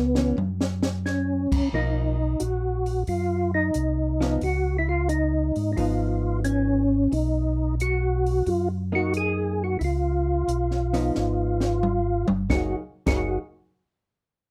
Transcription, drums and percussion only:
0.15 snare medium
0.38 high tom medium
0.61 snare medium
0.83 snare medium
1.06 snare soft
1.52 kick medium
1.52 crash medium
1.73 kick soft
2.40 closed hi-hat medium
2.86 open hi-hat soft
3.07 kick soft
3.07 open hi-hat soft
3.74 closed hi-hat soft
4.21 snare soft
4.41 kick soft
4.41 open hi-hat soft
5.09 closed hi-hat soft
5.56 open hi-hat soft
5.77 kick soft
5.77 open hi-hat soft
6.44 closed hi-hat soft
7.12 kick soft
7.12 open hi-hat soft
7.80 closed hi-hat medium
8.26 open hi-hat soft
8.47 kick soft
8.47 open hi-hat soft
9.14 closed hi-hat soft
9.81 kick soft
9.81 open hi-hat soft
10.48 closed hi-hat soft
10.71 snare soft
10.93 snare soft
10.93 open hi-hat soft
11.15 snare soft
11.60 snare medium
11.83 high tom medium
12.28 high tom medium
12.50 kick medium
12.50 snare medium
13.07 kick medium
13.07 snare medium
13.07 crash medium

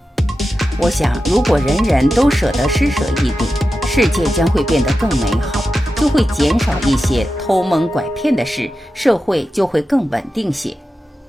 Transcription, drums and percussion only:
0.18 kick loud
0.18 closed hi-hat medium
0.29 closed hi-hat medium
0.29 high woodblock soft
0.40 open hi-hat loud
0.50 closed hi-hat medium
0.61 kick loud
0.61 clap loud
0.61 closed hi-hat medium
0.61 high woodblock medium
0.72 closed hi-hat medium
0.82 open hi-hat medium
0.93 closed hi-hat medium
1.04 kick loud
1.04 closed hi-hat medium
1.04 high woodblock soft
1.15 closed hi-hat medium
1.25 open hi-hat loud
1.36 closed hi-hat medium
1.47 kick loud
1.47 clap loud
1.47 closed hi-hat medium
1.47 high woodblock soft
1.57 closed hi-hat medium
1.68 open hi-hat medium
1.79 closed hi-hat soft
1.79 high woodblock medium
1.84 closed hi-hat medium
1.89 kick loud
1.89 closed hi-hat medium
2.00 closed hi-hat medium
2.11 open hi-hat loud
2.22 closed hi-hat medium
2.22 high woodblock soft
2.32 kick loud
2.32 clap loud
2.32 closed hi-hat medium
2.43 closed hi-hat medium
2.54 open hi-hat medium
2.64 closed hi-hat medium
2.64 high woodblock soft
2.75 kick loud
2.75 closed hi-hat medium
2.86 closed hi-hat medium
2.97 open hi-hat loud
2.97 high woodblock medium
3.07 closed hi-hat medium
3.18 kick loud
3.18 clap loud
3.18 closed hi-hat medium
3.29 closed hi-hat medium
3.40 open hi-hat medium
3.40 high woodblock soft
3.50 closed hi-hat soft
3.56 closed hi-hat medium
3.61 kick loud
3.61 closed hi-hat medium
3.72 closed hi-hat medium
3.82 open hi-hat loud
3.82 high woodblock soft
3.93 closed hi-hat soft
4.04 kick loud
4.04 clap loud
4.04 closed hi-hat medium
4.14 closed hi-hat medium
4.14 high woodblock medium
4.25 open hi-hat medium
4.36 closed hi-hat medium
4.47 kick loud
4.47 closed hi-hat medium
4.57 closed hi-hat soft
4.57 high woodblock soft
4.68 open hi-hat loud
4.79 closed hi-hat medium
4.89 kick loud
4.89 clap loud
4.89 closed hi-hat medium
5.00 closed hi-hat soft
5.00 high woodblock soft
5.11 open hi-hat loud
5.22 closed hi-hat soft
5.27 closed hi-hat medium
5.32 kick loud
5.32 high woodblock medium
5.43 closed hi-hat medium
5.54 open hi-hat loud
5.64 closed hi-hat soft
5.75 kick loud
5.75 clap loud
5.75 closed hi-hat medium
5.75 high woodblock soft
5.86 closed hi-hat medium
5.97 open hi-hat loud
6.07 closed hi-hat medium
6.18 kick loud
6.18 closed hi-hat medium
6.18 high woodblock soft
6.29 closed hi-hat soft
6.39 open hi-hat loud
6.50 closed hi-hat medium
6.50 high woodblock medium
6.61 kick loud
6.61 clap loud
6.61 closed hi-hat medium
6.72 closed hi-hat soft
6.82 open hi-hat medium
6.93 closed hi-hat soft
6.93 high woodblock soft
6.98 closed hi-hat medium
7.04 kick loud
7.04 floor tom loud
7.04 open hi-hat medium

